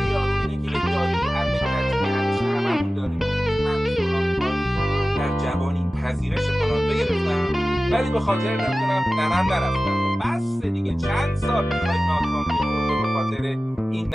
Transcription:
X:1
M:4/4
L:1/8
Q:"Swing" 1/4=153
K:C
V:1 name="Lead electric guitar"
G2 z F G _B d2 | c _B G4 z2 | B A2 B G2 G2- | G2 z6 |
B A2 B G2 F2 | z3 f _b2 c' b | d' c' c' z4 z | z3 f _b2 d' b |
d' c' d' z4 z |]
V:2 name="Horn section"
z8 | [CEG_B] z [CEGA]2 z4 | z8 | [DFGB] z [DFGB]2 z4 |
z8 | [D^FAc] z [DFAc]2 z4 | [EG_Bc]3 z4 z | [FGBd] z [FGBd]2 z4 |
[^FAcd]3 z4 z |]
V:3 name="Fingered electric bass" clef=bass
G,,,2 D,,2 F,,2 D,, B,,, | C,,2 G,,2 _B,,2 G,, E,, | G,,,2 D,,2 F,,2 D,, B,,, | G,,,2 D,,2 F,,2 D,, B,,, |
G,,,2 D,,2 F,,2 D,, C,, | D,,2 A,,2 C,2 A,, ^F,, | C,,2 G,,2 _B,,2 G,, E,, | G,,,2 D,,2 F,,2 D,, E,, |
D,,2 A,,2 C,2 A,, ^F,,, |]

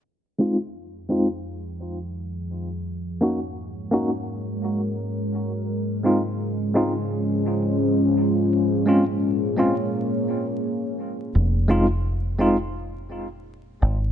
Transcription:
X:1
M:4/4
L:1/8
Q:"Swing 16ths" 1/4=85
K:Fphr
V:1 name="Ambient pad"
[F,EA]8 | [A,GBd]8 | [A,DFc]8 | [B,Ad]8 |
z8 |]
V:2 name="Tine electric piano"
z [A,CEF] z [A,CEF] z4 | z [B,DEG] z [B,DEG] z4 | z [A,CEF] z [A,CEF] z4 | z [A,CDF] z [A,CDF] z4 |
z [A,CEF] z [A,CEF] z4 |]
V:3 name="Fingered electric bass" clef=bass
z8 | z8 | z8 | z8 |
F,,,6- F,,, A,,, |]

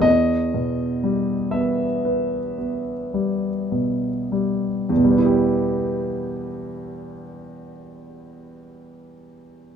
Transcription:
X:1
M:9/8
L:1/8
Q:3/8=37
K:Em
V:1 name="Grand piano"
^d3 e4- e z | [E,,B,,G,B,EG]8- [E,,B,,G,B,EG] |]
V:2 name="Grand piano" clef=bass
E,, B,, G, B, B B, G, B,, G, | z8 z |]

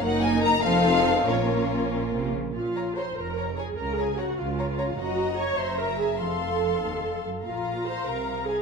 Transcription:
X:1
M:6/8
L:1/8
Q:3/8=97
K:Bbm
V:1 name="Violin section"
g a b f3 | d3 z3 | f2 c' b2 a | b a g f3 |
g2 d' c' b a | =a4- a z | f2 c' b2 a |]
V:2 name="Violin section"
[EB]3 [F=A]3 | [FB]4- [FB] z | z [db] [db] z [db] [db] | z [db] [db] z [db] [db] |
[eb]3 [_fb]3 | [fc']4- [fc'] z | [fb]6 |]
V:3 name="Viola section"
[B,E]3 [CE]3 | [B,D]4- [B,D] z | F2 c B2 A | B A G F3 |
G2 d c B A | =A4- A z | F2 c B2 A |]
V:4 name="Cello section" clef=bass
G,,3 F,,3 | B,,3 B,, C, D, | B,,3 F,,3 | D,3 D,3 |
G,,3 G,,3 | F,,3 E,, F,, G,, | B,,3 C,3 |]
V:5 name="Double bass section" clef=bass
G,,,3 F,,,3 | B,,,4- B,,, z | B,,,3 F,,,3 | D,,3 D,,3 |
G,,,3 G,,,3 | F,,,4- F,,, z | B,,,3 C,,3 |]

